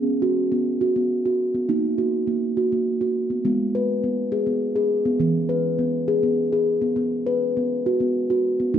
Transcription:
Already playing: B3
0.22 F#4
0.52 B3
0.81 F#4
0.96 B3
1.26 F#4
1.55 B3
1.69 A#3 D#4
1.98 F#4
2.27 A#3
2.57 F#4
2.72 A#3
3.01 F#4
3.30 B3
3.45 G#3 B3
3.75 B4
4.04 B3
4.32 G#4
4.47 B3
4.76 G#4
5.05 B3
5.20 E3 B3
5.49 B4
5.79 B3
6.08 G#4
6.23 B3
6.53 G#4
6.82 B3
6.96 B3
7.26 B4
7.57 B3
7.86 F#4
8.00 B3
8.30 F#4
8.60 B3
8.74 A#3 D#4

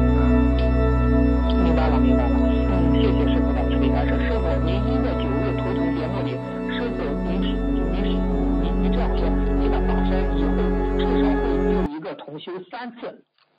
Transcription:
Already playing: B1 B2 B3 C#4 A4 E5
6.25 F#1 F#3
6.61 C#4
7.04 G#4

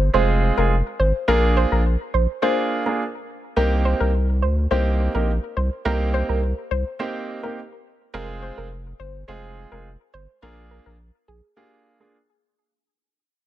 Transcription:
0.14 F1 G#3 C4 F4 G#4 C5
0.57 F1 G#3 C4 F4 G#4 A#4
1.00 G#1 C5
1.28 A#1 A#3 D4 F4 G#4 A#4
1.57 C5
1.72 A#1 A#4
2.14 A#1 C5
2.42 A#3 D4 F4 G#4 C5
2.86 A#3 D4 F4 G#4 A#4
3.56 C2 A#3 C4 D#4 G4 A#4
3.85 C5
4.00 C2 A#4
4.42 D2 C5
4.71 C2 A#3 C4 D#4 G4 C5
5.14 A#1 A#3 C4 D#4 G4 A#4
5.57 C2 C5
5.85 C2 A#3 C4 D#4 G4 A#4
6.14 C5
6.29 C2 A#4
6.71 C2 C5
6.99 A#3 C4 D#4 G4 C5
7.43 A#3 C4 D#4 G4 A#4
8.14 F1 G#3 C4 F4 G#4 A#4
8.42 C5
8.58 F1 A#4
8.99 G1 C5
9.28 F1 G#3 C4 F4 G#4 C5
9.72 F1 G#3 C4 F4 G#4 A#4
10.14 G1 C5
10.42 A#1 A#3 D4 F4 G#4 A#4
10.71 A#4
10.86 A#1 A#4
11.28 A#1 G#4
11.56 A#3 D4 F4 G4 G#4
12.00 A#3 D4 F4 G#4

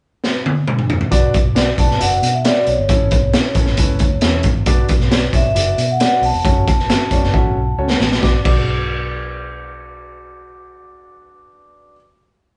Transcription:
0.24 snare
0.46 high tom
0.68 mid tom
0.79 mid tom
0.90 floor tom
1.01 floor tom
1.11 B1 D4 F#4 B4 D5, kick, closed hi-hat
1.34 kick, closed hi-hat
1.44 B1
1.55 D4 F#4 B4 D5, snare, closed hi-hat
1.78 B1 D4 F#4 B4 D5 A5, kick, closed hi-hat
1.91 snare
2.00 F#1 D4 F#4 B4 E5 F#5, closed hi-hat
2.22 B2, closed hi-hat
2.34 E5
2.44 D4 F#4 B4 D5, snare, closed hi-hat
2.66 B1 C#5, closed hi-hat
2.79 G1
2.89 A1 C#4 E4 A4 C#5, kick, closed hi-hat
3.11 kick, closed hi-hat
3.21 B1
3.33 C#4 E4 A4 E5, snare, closed hi-hat
3.55 A1 C#4 E4 A4 C#5, kick, closed hi-hat
3.66 A1, snare
3.77 C#2 C#4 E4 A4 B4, kick, closed hi-hat
3.99 D2, kick, closed hi-hat
4.21 E2 C#4 E4 A4 E5, snare, closed hi-hat
4.43 A1, kick, closed hi-hat
4.66 B1 D4 F#4 B4 D5, kick, closed hi-hat
4.89 kick, closed hi-hat
5.00 B1, snare
5.11 D4 F#4 B4 C#5, snare, closed hi-hat
5.33 B1 D4 F#4 B4 C#5 E5, kick, closed hi-hat
5.55 F#1 D4 F#4 B4 D5, closed hi-hat
5.78 B2, closed hi-hat
5.91 F#5
6.00 D4 F#4 B4 D5 F#5, snare, closed hi-hat
6.22 B1 A5, open hi-hat
6.33 E1
6.44 F#1 C#4 F#4 A4 C#5, kick, closed hi-hat
6.68 kick, closed hi-hat
6.77 G1, snare
6.89 C#4 F#4 A4 E5, snare, closed hi-hat
7.11 F#1 C#4 F#4 A4 C#5 D5, kick, closed hi-hat
7.22 F#1, snare
7.33 A1 C#4 F#4 A4 E5 F#5, kick
7.55 B1
7.78 C#2 C#4 F#4 A4 C#5 A5
7.90 snare
8.00 A1 A5, snare
8.12 snare
8.20 B1 D4 F#4 B4 D6, kick, snare
8.24 D5
8.43 B1 D4 F#4 B4 D5 D6, kick, crash

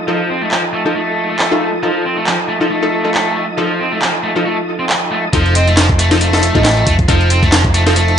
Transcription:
Already playing: F3 D#4 A4 D#5
0.08 F3 D#4 F4 A4
0.29 C4
0.42 A3
0.51 F3, clap
0.73 A3
0.85 F3 D#4 F4 A4
0.95 A3
1.30 A3
1.39 clap
1.51 D#4 F4 A4
1.61 A3
1.83 F3 D#4 F4 A4
2.05 C4
2.17 A3
2.27 F3, clap
2.48 A3
2.61 F3 D#4 F4 A4
2.70 A3
2.82 D#4 F4 A4
3.04 A3 D#4 F4 A4
3.14 clap
3.36 A3
3.57 F3 D#4 F4 A4
3.80 C4
3.92 A3
4.02 F3, clap
4.23 A3
4.36 F3 D#4 F4 A4
4.45 A3
4.79 C4
4.89 clap
5.11 A3
5.33 F1 F3 D#4 F4 A4 C5, kick, closed hi-hat
5.46 closed hi-hat
5.55 C4 D#5, closed hi-hat
5.67 A3, closed hi-hat
5.77 F3, snare, clap, closed hi-hat
5.89 kick, closed hi-hat
5.99 A3, closed hi-hat
6.11 F3 D#4 F4 A4, snare, closed hi-hat
6.21 A3, closed hi-hat
6.33 D#4 F4 A4, snare, closed hi-hat
6.43 closed hi-hat
6.55 A1 A3 D#4 F4 A4 D#5, kick, closed hi-hat
6.65 D#5, snare, clap, closed hi-hat
6.77 closed hi-hat
6.86 F1 A3, kick, closed hi-hat
6.99 kick, closed hi-hat
7.08 F1 F3 D#4 F4 A4, kick, closed hi-hat
7.21 closed hi-hat
7.30 C4, closed hi-hat
7.43 A3, kick, closed hi-hat
7.52 F3, snare, clap, closed hi-hat
7.65 kick, closed hi-hat
7.74 A3, closed hi-hat
7.86 F3 D#4 F4 A4, snare, closed hi-hat
7.96 A3, closed hi-hat
8.08 closed hi-hat

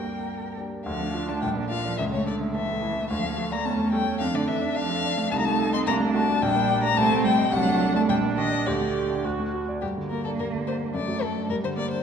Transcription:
Already playing: G2 A#3 A#4 G5
0.00 A#3 D4 G4
0.57 A#3 D4 G4
0.85 D2 F3 D4 F5
1.00 A3
1.14 F4
1.28 A3 D5 A5
1.41 A#1 G3 G5
1.56 A#3
1.70 F3 F4 F5
1.85 D5
1.97 C#2 E3 A3 E5
2.11 C#3 A3 C#5
2.26 D3 A4 D5
2.41 E5
2.54 E3 E5 A5
2.68 A4
2.82 E4
2.96 A3
3.10 D2 F3 F5
3.24 A3
3.38 A4
3.52 A#3 D5 A#5
3.65 E2 A3 C#4 A5
3.79 A3
3.93 G3 A4 G5
4.06 C#5
4.20 F2 F3 D4 F5
4.34 D3 A3 D5
4.48 E3 A4 E5
4.62 D5
4.76 F3 F5 A5
4.90 A4
5.04 D4
5.18 A3
5.31 C2 A3 D#4 A5
5.38 A#5
5.45 A3 A5
5.59 A4
5.73 C4 D#5 C6
5.86 C2 A#3 D4 A#5
6.00 A3
6.14 A3 F#4 A5
6.28 D5
6.42 A#1 G3 D4 G5
6.56 A#3
6.69 G4
6.83 A#3 D5 A#5
6.96 C2 A3 C4 A5
7.10 A3
7.24 G3 G4 G5
7.38 D#5
7.52 C2 F#3 D4 F#5
7.65 A3
7.80 A4
7.94 A3 D5 A5
8.08 A#1 G3 D4 G5
8.23 A#3
8.37 D#3 G4 D#5
8.52 D5
8.65 D2 D3 G4 D5
8.81 A3
8.96 G4
9.10 D5
9.24 D2 F#4
9.39 A3
9.54 F#4
9.69 D5
9.81 G2 A#3 G4
9.97 D3
10.10 A#3 A#4
10.24 D4 A4
10.39 G2 A#4
10.53 D3
10.67 A#3 C5
10.82 D4
10.94 F#2 A3 D5
11.08 F#3
11.22 A3 A4
11.35 D4
11.50 G2 G3 A#4
11.64 D3 C5
11.77 G3 A#3 D5
11.91 D4 C5

